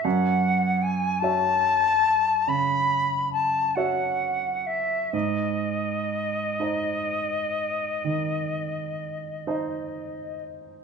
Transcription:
<<
  \new Staff \with { instrumentName = "Flute" } { \time 12/8 \key gis \phrygian \tempo 4. = 43 fis''4 gis''8 a''4. b''4 a''8 fis''4 e''8 | dis''1~ dis''4. r8 | }
  \new Staff \with { instrumentName = "Grand piano" } { \time 12/8 \key gis \phrygian fis,4. <fis' cis'' e''>4. cis4. <fis' cis'' e''>4. | gis,4. <dis' bis' dis''>4. dis4. <dis' bis' dis''>4. | }
>>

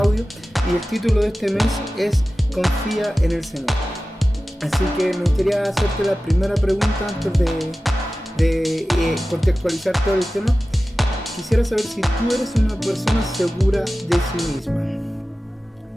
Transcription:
\new DrumStaff \with { instrumentName = "Drums" } \drummode { \time 4/4 \tempo 4 = 115 <hh bd>16 hh16 hh16 hh16 <hc hh bd>16 hh16 hh16 hh16 <hh bd>16 hh16 hh16 hh16 <hc hh bd>16 hh16 hh8 | <hh bd>16 hh16 <hh bd>16 hh16 <hc hh bd>16 hh16 hh16 hh16 <hh bd>16 hh16 hh16 hh16 <hc hh bd>16 hh16 hh8 | <hh bd>16 hh16 hh16 hh16 <hc hh bd>16 hh16 hh16 hh16 <hh bd>16 hh16 hh16 hh16 <hc hh bd>16 hh16 hh8 | <hh bd>16 hh16 <hh bd>16 hh16 <hc hh bd>16 hh16 hh16 hh16 <hh bd>16 <hc hh>16 hh16 hh16 <hc hh bd>16 hh16 hh16 hh16 |
<hh bd>16 hh16 hho16 hh16 <hc hh bd>16 hh16 hho16 hh16 <hh bd>16 hh16 hho16 hh16 <hc hh bd>16 hh16 hho8 | <hh bd>16 hh16 <hho bd>16 hh16 <hc hh bd>16 hh16 hho16 hh16 <hh bd>16 hh16 hho16 hh16 <hc hh bd>16 hh16 hho8 | <hh bd>16 hh16 hho16 hh16 <hc hh bd>16 hh16 hho16 hh16 <hh bd>16 hh16 hho16 hh16 <hc hh bd>16 hh16 hho8 | }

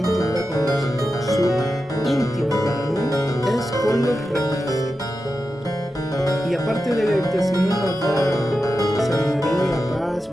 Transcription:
<<
  \new Staff \with { instrumentName = "Harpsichord" } { \time 4/4 \key cis \mixolydian \tempo 4 = 96 dis''8 fis''8 eis''8 dis''8 cis''2 | \key ees \minor ces''4 bes'8 ces''8 c''4 bes'8 a'8 | bes'2 bes'4. r8 | bes'16 aes'16 ges'16 f'16 ges'4 aes'8 bes'8 ces''4 | }
  \new Staff \with { instrumentName = "Harpsichord" } { \clef bass \time 4/4 \key cis \mixolydian fis,16 ais,8 dis16 cis16 b,8 ais,16 gis,16 b,16 cis8 dis16 cis16 b,8 | \key ees \minor aes,16 bes,8 ees16 des16 ces8 bes,16 a,16 c16 d8 ees16 d16 c8 | bes,4 f8 ees16 des16 d8 ees16 f16 d16 ees16 f16 ges16 | ges16 bes,8 ees16 des16 ces8 bes,16 aes,16 ces16 des8 ees16 des16 ces8 | }
>>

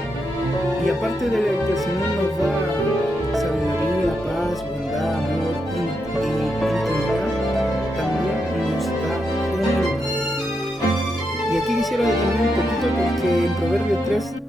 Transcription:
<<
  \new Staff \with { instrumentName = "Violin section" } { \time 3/4 \key f \major \tempo 4 = 151 bes''2.~ | bes''4 bes''2 | a''4 g''4 g''4 | a''2~ \tuplet 3/2 { a''8. d''16 e''8 } |
\tuplet 3/2 { f''8 g''8 a''8 f''8 g''8 a''8 } g''8 f''8 | \tuplet 3/2 { f''8 a''8 g''8 f''8 a''8 bes''8 c'''8. c''16 d''8 } | \tuplet 3/2 { e''8 f''8 g''8 c''8 d''8 e''8 } d''8 c''8 | \tuplet 3/2 { c''8 e''8 d''8 c''8 e''8 f''8 } g''8 r8 |
\key f \mixolydian bes''8 c'''8 f'''4 ees'''4 | d'''4 c'''8 a''8~ \tuplet 3/2 { a''8. d''16 ees''8 } | \tuplet 3/2 { f''8 g''8 a''8 f''8 g''8 a''8 g''8 f''8 g''8 } | g''4 f''4. r8 | }
  \new Staff \with { instrumentName = "Violin section" } { \time 3/4 \key f \major << { f''4 a''2 | g''2. | f''4 d''2 | a''4 c''16 d''4 e''8 f''16 |
d''2 c''4 | c''4 a'4 d''4 | c''2 c''4~ | c''4 c''4 c''4 |
\key f \mixolydian c''8 r2 r8 | c''8 r2 r8 | bes'4 bes'8 a'8 g'4 | c''4 c''4 c''8 r8 | } \\ { d''4 c''4 bes'4 | c''2. | a'4 bes'2 | c''4 r2 |
f'2 e'4 | f'4 f'2 | g'4 a'2 | g'4 e'4 e'4 |
g'8 r2 r8 | f'8 r2 r8 | f'4 f'4 ees'4 | c'4 c'4 c'8 r8 | } >> }
  \new Staff \with { instrumentName = "Cello section" } { \time 3/4 \key f \major bes,4 c4 d4 | c4 d4 e4 | d4 bes,4 c4 | f,4 a,4 g,4 |
r4 d'4 c'4 | f'4 a'2~ | a'2 g'4 | e'4 g'2~ |
\key f \mixolydian g'4 a'4 g'4 | f'4 a'2~ | a'4 bes'4 g'4 | c'2~ c'8 r8 | }
  \new Staff \with { instrumentName = "Viola section" } { \time 3/4 \key f \major << { r16 d'16 e'4 f'8 g'8 e'8 | r16 f'16 g'4 a'8 bes'8 g'8 | \tuplet 3/2 { f'8 g'8 a'8 } g'8 f'8 e'8 e'8 | e'4 f'4 r4 |
c'4 a4 a4 | c'2 d'4~ | d'4 c'4 bes4 | c'2 c'4 |
\key f \mixolydian c'8 r2 r8 | c'8 r2 r8 | d'4 d'4 c'4 | c'4 \tuplet 3/2 { a8 bes8 c'8 a8 bes8 c'8 } | } \\ { r2. | r2. | r2. | r2. |
a4 c'4 c'4 | a2 g4 | g2. | a2 g4 |
bes8 r2 r8 | a8 r2 r8 | bes4 bes4 bes4 | bes4 r2 | } >> }
  \new Staff \with { instrumentName = "Double bass section" } { \clef bass \time 3/4 \key f \major bes,,4 c,4 d,4 | c,4 d,4 e,4 | d,4 bes,,4 c,4 | f,,4 a,,4 g,,4 |
f,,2 g,,4 | a,,2 bes,,4 | c,2 d,4 | e,2. |
\key f \mixolydian ees,4 r2 | f,4 r2 | d,2 ees,4 | f,2 f,8 r8 | }
>>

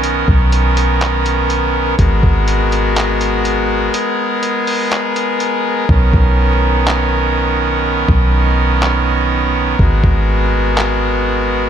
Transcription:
<<
  \new Staff \with { instrumentName = "Pipe organ" } { \time 4/4 \key gis \minor \tempo 4 = 123 << { ais'1 | ais'1~ | ais'1~ | ais'1~ |
ais'1~ | ais'1 | } \\ { cis'1 | fis'1 | gis'1 | cis'1~ |
cis'1 | fis'1 | } >> }
  \new Staff \with { instrumentName = "Pipe organ" } { \clef bass \time 4/4 \key gis \minor << { b1 | b1~ | b1 | b1~ |
b1~ | b1 | } \\ { dis1 | gis1~ | gis1 | dis1~ |
dis1 | gis1 | } >> }
  \new Staff \with { instrumentName = "808-style bass" } { \clef bass \time 4/4 \key gis \minor b,,8 b,,2.~ b,,8 | gis,,8 gis,,2.~ gis,,8 | r1 | b,,8 b,,2.~ b,,8~ |
b,,8 b,,2.~ b,,8 | gis,,8 gis,,2.~ gis,,8 | }
  \new DrumStaff \with { instrumentName = "Drums" } \drummode { \time 4/4 hh8 bd8 hh8 hh8 <hc hh>8 hh8 hh4 | <hh bd>8 bd8 hh8 hh8 <hc hh>8 hh8 hh4 | hh4 hh8 hho8 <hc hh>8 hh8 hh4 | bd8 bd8 r4 hc4 r4 |
r8 bd8 r4 hc4 r4 | bd8 bd8 r4 hc4 r4 | }
>>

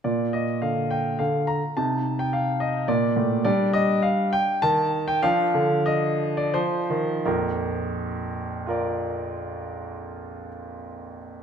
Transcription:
<<
  \new Staff \with { instrumentName = "Grand piano" } { \time 3/4 \key bes \major \tempo 4 = 96 << { d''8 ees''8 f''8 g''8 f''8 bes''8 | a''8. g''16 f''8 ees''8 d''4 | d''8 ees''8 f''8 g''8 a''8. g''16 | f''4 ees''8. d''16 c''4 |
bes'2.~ | bes'2. | } \\ { f'2. | ees'2 r4 | d'2 r4 | d'2 r4 |
r2 <f' bes' d''>4~ | <f' bes' d''>2. | } >> }
  \new Staff \with { instrumentName = "Grand piano" } { \clef bass \time 3/4 \key bes \major bes,4 d4 d4 | c2 bes,8 a,8 | g2 ees4 | f8 d4. f8 ees8 |
<bes,, f,>2.~ | <bes,, f,>2. | }
>>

